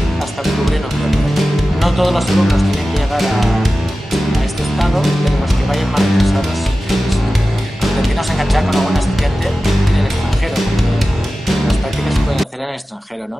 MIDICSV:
0, 0, Header, 1, 3, 480
1, 0, Start_track
1, 0, Key_signature, 1, "minor"
1, 0, Tempo, 459770
1, 1908, Time_signature, 4, 2, 24, 8
1, 12983, End_track
2, 0, Start_track
2, 0, Title_t, "Fingered electric bass"
2, 0, Program_c, 0, 33
2, 0, Note_on_c, 0, 40, 89
2, 191, Note_off_c, 0, 40, 0
2, 476, Note_on_c, 0, 38, 82
2, 678, Note_off_c, 0, 38, 0
2, 954, Note_on_c, 0, 38, 89
2, 1260, Note_off_c, 0, 38, 0
2, 1298, Note_on_c, 0, 50, 76
2, 1714, Note_off_c, 0, 50, 0
2, 1784, Note_on_c, 0, 40, 97
2, 1889, Note_off_c, 0, 40, 0
2, 1898, Note_on_c, 0, 35, 92
2, 2314, Note_off_c, 0, 35, 0
2, 2380, Note_on_c, 0, 43, 101
2, 2796, Note_off_c, 0, 43, 0
2, 2858, Note_on_c, 0, 40, 87
2, 3069, Note_off_c, 0, 40, 0
2, 3452, Note_on_c, 0, 45, 83
2, 3769, Note_off_c, 0, 45, 0
2, 3815, Note_on_c, 0, 40, 89
2, 4027, Note_off_c, 0, 40, 0
2, 4304, Note_on_c, 0, 38, 93
2, 4513, Note_off_c, 0, 38, 0
2, 4789, Note_on_c, 0, 38, 89
2, 5098, Note_off_c, 0, 38, 0
2, 5154, Note_on_c, 0, 50, 79
2, 5564, Note_off_c, 0, 50, 0
2, 5631, Note_on_c, 0, 40, 94
2, 5733, Note_off_c, 0, 40, 0
2, 5746, Note_on_c, 0, 35, 92
2, 6159, Note_off_c, 0, 35, 0
2, 6229, Note_on_c, 0, 43, 95
2, 6641, Note_off_c, 0, 43, 0
2, 6704, Note_on_c, 0, 40, 97
2, 6912, Note_off_c, 0, 40, 0
2, 7196, Note_on_c, 0, 35, 81
2, 7409, Note_off_c, 0, 35, 0
2, 7437, Note_on_c, 0, 33, 85
2, 7649, Note_off_c, 0, 33, 0
2, 7675, Note_on_c, 0, 33, 96
2, 7879, Note_off_c, 0, 33, 0
2, 8159, Note_on_c, 0, 30, 89
2, 8360, Note_off_c, 0, 30, 0
2, 8643, Note_on_c, 0, 30, 89
2, 8945, Note_off_c, 0, 30, 0
2, 8987, Note_on_c, 0, 42, 83
2, 9399, Note_off_c, 0, 42, 0
2, 9466, Note_on_c, 0, 35, 100
2, 9570, Note_off_c, 0, 35, 0
2, 9587, Note_on_c, 0, 28, 100
2, 9999, Note_off_c, 0, 28, 0
2, 10052, Note_on_c, 0, 31, 103
2, 10470, Note_off_c, 0, 31, 0
2, 10542, Note_on_c, 0, 28, 94
2, 10751, Note_off_c, 0, 28, 0
2, 11137, Note_on_c, 0, 33, 86
2, 11450, Note_off_c, 0, 33, 0
2, 11502, Note_on_c, 0, 28, 99
2, 11711, Note_off_c, 0, 28, 0
2, 11977, Note_on_c, 0, 38, 95
2, 12188, Note_off_c, 0, 38, 0
2, 12456, Note_on_c, 0, 38, 89
2, 12770, Note_off_c, 0, 38, 0
2, 12808, Note_on_c, 0, 38, 79
2, 12983, Note_off_c, 0, 38, 0
2, 12983, End_track
3, 0, Start_track
3, 0, Title_t, "Drums"
3, 222, Note_on_c, 9, 51, 70
3, 326, Note_off_c, 9, 51, 0
3, 461, Note_on_c, 9, 51, 83
3, 474, Note_on_c, 9, 38, 115
3, 565, Note_off_c, 9, 51, 0
3, 578, Note_off_c, 9, 38, 0
3, 705, Note_on_c, 9, 36, 86
3, 707, Note_on_c, 9, 51, 67
3, 810, Note_off_c, 9, 36, 0
3, 811, Note_off_c, 9, 51, 0
3, 947, Note_on_c, 9, 51, 86
3, 1051, Note_off_c, 9, 51, 0
3, 1181, Note_on_c, 9, 51, 67
3, 1182, Note_on_c, 9, 36, 83
3, 1285, Note_off_c, 9, 51, 0
3, 1286, Note_off_c, 9, 36, 0
3, 1316, Note_on_c, 9, 38, 31
3, 1420, Note_off_c, 9, 38, 0
3, 1421, Note_on_c, 9, 51, 88
3, 1434, Note_on_c, 9, 38, 116
3, 1526, Note_off_c, 9, 51, 0
3, 1538, Note_off_c, 9, 38, 0
3, 1657, Note_on_c, 9, 51, 66
3, 1659, Note_on_c, 9, 36, 78
3, 1761, Note_off_c, 9, 51, 0
3, 1763, Note_off_c, 9, 36, 0
3, 1894, Note_on_c, 9, 51, 91
3, 1897, Note_on_c, 9, 36, 100
3, 1999, Note_off_c, 9, 51, 0
3, 2001, Note_off_c, 9, 36, 0
3, 2138, Note_on_c, 9, 51, 67
3, 2242, Note_off_c, 9, 51, 0
3, 2372, Note_on_c, 9, 51, 93
3, 2385, Note_on_c, 9, 38, 104
3, 2477, Note_off_c, 9, 51, 0
3, 2489, Note_off_c, 9, 38, 0
3, 2608, Note_on_c, 9, 51, 70
3, 2614, Note_on_c, 9, 36, 86
3, 2712, Note_off_c, 9, 51, 0
3, 2718, Note_off_c, 9, 36, 0
3, 2745, Note_on_c, 9, 38, 31
3, 2850, Note_off_c, 9, 38, 0
3, 2853, Note_on_c, 9, 51, 100
3, 2957, Note_off_c, 9, 51, 0
3, 3094, Note_on_c, 9, 51, 77
3, 3096, Note_on_c, 9, 36, 83
3, 3198, Note_off_c, 9, 51, 0
3, 3200, Note_off_c, 9, 36, 0
3, 3227, Note_on_c, 9, 38, 33
3, 3332, Note_off_c, 9, 38, 0
3, 3334, Note_on_c, 9, 51, 101
3, 3347, Note_on_c, 9, 38, 104
3, 3438, Note_off_c, 9, 51, 0
3, 3451, Note_off_c, 9, 38, 0
3, 3576, Note_on_c, 9, 36, 82
3, 3578, Note_on_c, 9, 51, 73
3, 3681, Note_off_c, 9, 36, 0
3, 3682, Note_off_c, 9, 51, 0
3, 3811, Note_on_c, 9, 51, 101
3, 3816, Note_on_c, 9, 36, 109
3, 3916, Note_off_c, 9, 51, 0
3, 3920, Note_off_c, 9, 36, 0
3, 4056, Note_on_c, 9, 51, 66
3, 4160, Note_off_c, 9, 51, 0
3, 4291, Note_on_c, 9, 51, 90
3, 4303, Note_on_c, 9, 38, 110
3, 4395, Note_off_c, 9, 51, 0
3, 4408, Note_off_c, 9, 38, 0
3, 4538, Note_on_c, 9, 51, 73
3, 4540, Note_on_c, 9, 36, 87
3, 4642, Note_off_c, 9, 51, 0
3, 4644, Note_off_c, 9, 36, 0
3, 4777, Note_on_c, 9, 51, 90
3, 4882, Note_off_c, 9, 51, 0
3, 5023, Note_on_c, 9, 36, 87
3, 5023, Note_on_c, 9, 51, 62
3, 5127, Note_off_c, 9, 36, 0
3, 5127, Note_off_c, 9, 51, 0
3, 5156, Note_on_c, 9, 38, 33
3, 5260, Note_off_c, 9, 38, 0
3, 5261, Note_on_c, 9, 51, 89
3, 5273, Note_on_c, 9, 38, 109
3, 5365, Note_off_c, 9, 51, 0
3, 5377, Note_off_c, 9, 38, 0
3, 5500, Note_on_c, 9, 51, 63
3, 5506, Note_on_c, 9, 36, 85
3, 5604, Note_off_c, 9, 51, 0
3, 5610, Note_off_c, 9, 36, 0
3, 5744, Note_on_c, 9, 51, 92
3, 5748, Note_on_c, 9, 36, 104
3, 5849, Note_off_c, 9, 51, 0
3, 5853, Note_off_c, 9, 36, 0
3, 5989, Note_on_c, 9, 51, 71
3, 6094, Note_off_c, 9, 51, 0
3, 6229, Note_on_c, 9, 51, 90
3, 6242, Note_on_c, 9, 38, 110
3, 6334, Note_off_c, 9, 51, 0
3, 6346, Note_off_c, 9, 38, 0
3, 6474, Note_on_c, 9, 36, 89
3, 6477, Note_on_c, 9, 51, 74
3, 6578, Note_off_c, 9, 36, 0
3, 6582, Note_off_c, 9, 51, 0
3, 6614, Note_on_c, 9, 38, 30
3, 6719, Note_off_c, 9, 38, 0
3, 6722, Note_on_c, 9, 51, 96
3, 6826, Note_off_c, 9, 51, 0
3, 6954, Note_on_c, 9, 51, 72
3, 6955, Note_on_c, 9, 36, 83
3, 7058, Note_off_c, 9, 51, 0
3, 7060, Note_off_c, 9, 36, 0
3, 7094, Note_on_c, 9, 38, 32
3, 7194, Note_on_c, 9, 51, 102
3, 7198, Note_off_c, 9, 38, 0
3, 7206, Note_on_c, 9, 38, 116
3, 7298, Note_off_c, 9, 51, 0
3, 7311, Note_off_c, 9, 38, 0
3, 7434, Note_on_c, 9, 36, 83
3, 7435, Note_on_c, 9, 51, 73
3, 7539, Note_off_c, 9, 36, 0
3, 7539, Note_off_c, 9, 51, 0
3, 7675, Note_on_c, 9, 36, 109
3, 7675, Note_on_c, 9, 51, 95
3, 7779, Note_off_c, 9, 51, 0
3, 7780, Note_off_c, 9, 36, 0
3, 7916, Note_on_c, 9, 51, 73
3, 8021, Note_off_c, 9, 51, 0
3, 8158, Note_on_c, 9, 51, 98
3, 8170, Note_on_c, 9, 38, 115
3, 8262, Note_off_c, 9, 51, 0
3, 8275, Note_off_c, 9, 38, 0
3, 8397, Note_on_c, 9, 36, 86
3, 8404, Note_on_c, 9, 51, 79
3, 8502, Note_off_c, 9, 36, 0
3, 8508, Note_off_c, 9, 51, 0
3, 8636, Note_on_c, 9, 51, 90
3, 8741, Note_off_c, 9, 51, 0
3, 8874, Note_on_c, 9, 36, 86
3, 8879, Note_on_c, 9, 51, 63
3, 8978, Note_off_c, 9, 36, 0
3, 8984, Note_off_c, 9, 51, 0
3, 9108, Note_on_c, 9, 51, 98
3, 9121, Note_on_c, 9, 38, 111
3, 9213, Note_off_c, 9, 51, 0
3, 9225, Note_off_c, 9, 38, 0
3, 9350, Note_on_c, 9, 51, 69
3, 9351, Note_on_c, 9, 36, 79
3, 9454, Note_off_c, 9, 51, 0
3, 9456, Note_off_c, 9, 36, 0
3, 9590, Note_on_c, 9, 51, 88
3, 9591, Note_on_c, 9, 36, 113
3, 9694, Note_off_c, 9, 51, 0
3, 9695, Note_off_c, 9, 36, 0
3, 9836, Note_on_c, 9, 51, 68
3, 9940, Note_off_c, 9, 51, 0
3, 10068, Note_on_c, 9, 51, 83
3, 10081, Note_on_c, 9, 38, 107
3, 10172, Note_off_c, 9, 51, 0
3, 10185, Note_off_c, 9, 38, 0
3, 10303, Note_on_c, 9, 51, 71
3, 10307, Note_on_c, 9, 36, 86
3, 10408, Note_off_c, 9, 51, 0
3, 10412, Note_off_c, 9, 36, 0
3, 10546, Note_on_c, 9, 51, 103
3, 10650, Note_off_c, 9, 51, 0
3, 10783, Note_on_c, 9, 36, 84
3, 10783, Note_on_c, 9, 51, 65
3, 10887, Note_off_c, 9, 51, 0
3, 10888, Note_off_c, 9, 36, 0
3, 10923, Note_on_c, 9, 38, 34
3, 11023, Note_on_c, 9, 51, 102
3, 11027, Note_off_c, 9, 38, 0
3, 11035, Note_on_c, 9, 38, 110
3, 11127, Note_off_c, 9, 51, 0
3, 11140, Note_off_c, 9, 38, 0
3, 11261, Note_on_c, 9, 51, 67
3, 11262, Note_on_c, 9, 36, 81
3, 11365, Note_off_c, 9, 51, 0
3, 11367, Note_off_c, 9, 36, 0
3, 11497, Note_on_c, 9, 51, 101
3, 11501, Note_on_c, 9, 36, 115
3, 11601, Note_off_c, 9, 51, 0
3, 11606, Note_off_c, 9, 36, 0
3, 11736, Note_on_c, 9, 51, 78
3, 11840, Note_off_c, 9, 51, 0
3, 11972, Note_on_c, 9, 51, 101
3, 11984, Note_on_c, 9, 38, 111
3, 12076, Note_off_c, 9, 51, 0
3, 12089, Note_off_c, 9, 38, 0
3, 12214, Note_on_c, 9, 51, 81
3, 12217, Note_on_c, 9, 36, 90
3, 12318, Note_off_c, 9, 51, 0
3, 12321, Note_off_c, 9, 36, 0
3, 12455, Note_on_c, 9, 51, 95
3, 12559, Note_off_c, 9, 51, 0
3, 12690, Note_on_c, 9, 51, 74
3, 12697, Note_on_c, 9, 36, 92
3, 12794, Note_off_c, 9, 51, 0
3, 12801, Note_off_c, 9, 36, 0
3, 12930, Note_on_c, 9, 51, 101
3, 12942, Note_on_c, 9, 38, 109
3, 12983, Note_off_c, 9, 38, 0
3, 12983, Note_off_c, 9, 51, 0
3, 12983, End_track
0, 0, End_of_file